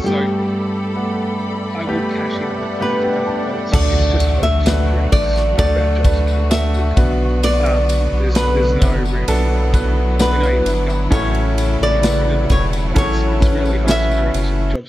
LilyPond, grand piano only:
\new Staff \with { instrumentName = "Grand piano" } { \time 4/4 \key d \major \tempo 4 = 65 << { g,4. r4 d''16 e''16 fis''16 g''16 a''8 | d4. r2 b,8~ | b,4 r2. | a,4. r2 r8 | } \\ { <a b g'>4 <a b fis''>4 <a b g'>4 <a b g'>4 | <a d' fis' a'>4 <a d' fis' b'>4 <a d' fis' a'>8 <a d' fis' b'>8 <a d' fis' a'>8 <b d' fis' b'>8~ | <b d' fis' b'>4 <b d' fis' a' b'>4 <b d' fis' a'>8 <b d' fis' b'>8 <b d' fis' b'>4 | <cis' e' fis' a'>4 <cis e' fis' b'>4 <cis' e' fis' a'>8 <cis' e' fis' b'>8 <cis' e' fis' b'>4 | } >> }